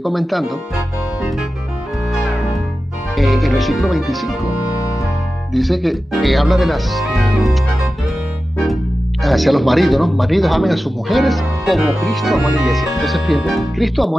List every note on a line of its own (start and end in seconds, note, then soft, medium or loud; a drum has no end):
0.42 0.70 G#3 medium
0.42 0.70 D#4 medium
0.42 0.70 F4 medium
0.42 0.71 A#4 medium
0.70 1.09 F1 medium
0.70 0.81 G#3 medium
0.70 0.82 D#4 medium
0.70 0.84 F4 medium
0.70 0.82 F4 medium
0.70 0.84 C5 medium
0.70 0.81 C5 medium
0.70 0.84 D#5 medium
0.70 0.84 G#5 medium
0.92 1.31 G#3 medium
0.92 1.31 D#4 medium
0.92 1.31 F4 medium
0.92 1.31 C5 medium
1.12 1.21 G#1 soft
1.19 1.32 E1 medium
1.19 1.31 G#3 soft
1.19 1.31 C4 soft
1.19 1.32 D#4 soft
1.19 1.29 F4 medium
1.19 1.32 G4 soft
1.19 1.29 C5 medium
1.19 1.29 D#5 medium
1.19 1.29 A#5 medium
1.32 1.78 C2 medium
1.37 1.45 F3 medium
1.37 1.45 C4 medium
1.37 1.45 D#4 medium
1.37 1.45 G#4 medium
1.55 1.65 D#3 medium
1.55 1.65 G#3 medium
1.55 1.65 C4 medium
1.55 1.65 G4 medium
1.68 1.85 G#3 medium
1.68 1.84 C4 medium
1.68 1.84 D#4 medium
1.68 1.85 F4 medium
1.81 muted upright bass stroke soft
1.86 2.77 F3 medium
1.86 2.77 A#3 medium
1.86 2.77 D4 medium
1.86 2.76 G#4 medium
1.93 2.52 A#1 medium
2.12 2.42 F4 medium
2.12 2.42 A#4 medium
2.12 2.42 D5 medium
2.12 2.42 G#5 medium
2.41 2.54 G#3 medium
2.41 2.54 C4 soft
2.41 2.54 D4 soft
2.41 2.54 F4 medium
2.41 2.52 F4 medium
2.41 2.52 A#4 medium
2.41 2.52 D5 medium
2.41 2.52 G#5 medium
2.55 3.01 F1 medium
2.92 3.19 G#3 medium
2.92 3.18 D4 medium
2.92 3.18 F4 medium
2.92 3.19 A#4 medium
3.04 3.16 F#1 medium
3.04 3.14 F4 medium
3.04 3.14 A#4 medium
3.04 3.14 D5 medium
3.04 3.14 G5 medium
3.17 3.63 G1 medium
3.23 3.38 G#3 medium
3.23 3.37 C#4 medium
3.23 3.38 F4 medium
3.23 3.37 C5 medium
3.42 3.51 G#3 medium
3.42 3.51 C#4 medium
3.42 3.51 F4 medium
3.42 3.51 C5 medium
3.49 3.94 F4 medium
3.49 3.94 A#4 medium
3.49 3.94 D5 medium
3.49 3.94 G5 medium
3.53 3.68 A#3 medium
3.53 3.68 F4 medium
3.53 3.68 G4 medium
3.53 3.68 D5 medium
3.67 3.78 G3 medium
3.67 3.78 A#3 soft
3.67 3.78 D4 soft
3.67 3.97 D4 medium
3.67 3.78 F4 medium
3.67 3.97 F4 medium
3.67 muted upright bass stroke soft
3.71 3.98 G3 medium
3.71 3.98 A#4 medium
3.79 4.25 D2 medium
4.02 4.12 A#3 medium
4.02 4.12 F4 medium
4.02 4.12 G4 medium
4.02 4.12 D5 medium
4.13 4.29 G#3 medium
4.13 4.29 C#4 medium
4.13 4.29 F4 medium
4.13 4.29 C5 medium
4.28 4.39 A1 medium
4.28 4.37 F4 medium
4.28 4.37 A#4 medium
4.28 4.36 D5 medium
4.28 4.37 F5 medium
4.32 5.31 G#3 medium
4.32 5.30 D4 medium
4.32 5.31 F4 medium
4.32 5.31 A#4 medium
4.40 4.98 A#1 medium
4.40 5.25 G#3 soft
4.40 5.25 C4 soft
4.40 5.25 D4 soft
4.40 5.26 F4 soft
5.01 5.59 F1 medium
5.01 5.47 F4 medium
5.01 5.47 A#4 medium
5.01 5.47 D5 medium
5.01 5.47 G#5 medium
5.62 5.91 D#2 medium
5.94 6.22 C#2 medium
6.11 6.23 G3 medium
6.11 6.42 G3 medium
6.11 6.23 A#3 medium
6.11 6.23 C#4 medium
6.11 6.41 C#4 medium
6.11 6.21 D#4 medium
6.11 6.23 D#4 medium
6.11 6.42 D#4 medium
6.11 6.24 F4 medium
6.11 6.21 A#4 medium
6.11 6.41 A#4 medium
6.11 6.21 C#5 medium
6.11 6.20 G5 medium
6.24 6.62 A#1 medium
6.45 6.56 G#3 medium
6.45 6.55 C#4 medium
6.45 6.55 F4 medium
6.45 6.55 C5 medium
6.57 6.69 A#3 medium
6.57 6.69 D#4 medium
6.57 6.69 G4 medium
6.57 6.69 C#5 medium
6.65 6.74 C#2 medium
6.70 6.74 A4 medium
6.75 6.84 A1 medium
6.75 6.87 G3 medium
6.75 6.86 C#4 medium
6.75 6.86 D#4 medium
6.75 6.87 A#4 medium
6.85 7.14 G#1 medium
6.85 7.05 G#3 medium
6.85 7.05 D#4 medium
6.85 7.05 F#4 medium
6.85 7.05 C5 loud
7.06 7.36 C4 medium
7.06 7.35 F#4 medium
7.06 7.35 G#4 medium
7.06 7.36 D#5 loud
7.15 7.44 G1 medium
7.15 7.28 D#4 medium
7.15 7.28 G#4 medium
7.15 7.28 C5 medium
7.15 7.28 F#5 medium
7.32 7.45 G#3 medium
7.32 7.45 A#3 medium
7.32 7.45 C4 medium
7.32 7.45 D#4 medium
7.32 7.46 F#4 medium
7.37 7.67 G#3 medium
7.37 7.67 D#4 medium
7.37 7.66 F#4 medium
7.37 7.67 C5 medium
7.46 7.84 C2 medium
7.65 7.78 F#3 medium
7.65 7.78 C4 medium
7.65 7.73 D#4 medium
7.65 7.78 D#4 medium
7.65 7.73 G#4 medium
7.65 7.78 A#4 medium
7.65 7.73 C5 medium
7.65 7.73 F#5 medium
7.79 7.87 G#3 medium
7.79 7.88 D#4 medium
7.79 7.87 F#4 medium
7.79 7.88 C5 medium
7.87 7.97 D#2 medium
7.98 8.08 C#2 medium
7.98 8.37 G3 medium
7.98 8.37 C#4 medium
7.98 8.38 D#4 medium
7.98 8.37 A#4 medium
8.08 8.66 D#2 medium
8.56 8.68 G3 medium
8.56 8.68 A#3 medium
8.56 8.68 C#4 medium
8.56 8.65 D#4 medium
8.56 8.68 D#4 medium
8.56 8.69 F4 medium
8.56 8.66 A#4 medium
8.56 8.66 C#5 medium
8.56 8.66 G5 medium
8.70 9.27 A#1 medium
9.19 9.27 D#4 medium
9.19 9.27 A#4 medium
9.19 9.27 C#5 medium
9.19 9.27 G5 medium
9.30 9.89 D#2 medium
9.30 10.15 G3 medium
9.30 10.15 A#3 medium
9.30 10.15 C#4 soft
9.30 10.15 D#4 medium
9.30 10.15 F4 medium
9.79 9.88 D#4 medium
9.79 9.88 A#4 medium
9.79 9.88 C#5 medium
9.79 9.87 G5 medium
9.92 10.20 G2 medium
10.22 10.50 D#2 medium
10.41 10.49 D#4 medium
10.41 10.49 G#4 medium
10.41 10.49 C5 medium
10.41 10.49 F#5 medium
10.53 11.10 G#2 medium
10.53 10.69 G#3 medium
10.53 10.69 A#3 medium
10.53 10.70 C4 medium
10.53 10.70 D#4 soft
10.53 10.70 F#4 medium
11.05 11.32 G#3 medium
11.05 11.32 D#4 medium
11.05 11.32 F#4 medium
11.05 11.32 A#4 medium
11.13 11.59 D#2 medium
11.13 11.30 G#3 soft
11.13 11.30 A#3 soft
11.13 11.30 C4 soft
11.13 11.59 D#4 medium
11.13 11.31 D#4 soft
11.13 11.59 G#4 medium
11.13 11.31 G#4 medium
11.13 11.59 C5 medium
11.13 11.59 F#5 medium
11.36 11.65 G#3 medium
11.36 11.65 D#4 medium
11.36 11.65 F#4 medium
11.36 11.64 C5 medium
11.62 11.71 F#4 medium
11.62 muted upright bass stroke soft
11.66 11.71 A#3 medium
11.66 11.71 D#4 medium
11.66 11.71 C#5 medium
11.73 12.32 G#1 medium
11.73 11.87 D#4 medium
11.73 11.87 G#4 medium
11.73 11.87 C5 medium
11.73 11.87 F#5 medium
11.78 11.94 F#3 medium
11.78 11.93 C4 medium
11.78 11.94 D#4 medium
11.78 11.94 A#4 medium
11.95 12.25 G#3 medium
11.95 12.25 D#4 medium
11.95 12.25 F#4 medium
11.95 12.24 C5 medium
12.22 12.34 G#3 medium
12.22 12.34 A#3 medium
12.22 12.34 C4 medium
12.22 12.37 C4 medium
12.22 12.32 D#4 medium
12.22 12.35 D#4 medium
12.22 12.35 F#4 medium
12.22 12.37 F#4 medium
12.22 12.32 G#4 medium
12.22 12.37 G#4 medium
12.22 12.32 C5 medium
12.22 12.37 D#5 medium
12.22 12.32 F#5 medium
12.35 12.81 C2 medium
12.35 12.55 C#4 medium
12.35 12.55 F#4 medium
12.35 12.55 A#4 medium
12.35 12.55 F5 loud
12.56 12.84 C4 medium
12.56 12.84 F#4 medium
12.56 12.84 G#4 medium
12.56 12.84 D#5 medium
12.85 13.73 A#3 medium
12.85 13.73 D#4 medium
12.85 13.73 G4 medium
12.85 13.73 C#5 medium
12.85 muted upright bass stroke soft
12.96 13.42 D#2 medium
12.96 13.10 D#4 medium
12.96 13.10 A#4 medium
12.96 13.10 C#5 medium
12.96 13.10 G5 medium
13.44 13.56 G3 medium
13.44 13.56 A#3 medium
13.44 13.57 C#4 medium
13.44 13.57 D#4 medium
13.44 13.54 D#4 medium
13.44 13.57 F4 medium
13.44 13.54 A#4 medium
13.44 13.54 C#5 medium
13.44 13.54 G5 medium
13.44 muted upright bass stroke soft
13.57 14.04 A#1 medium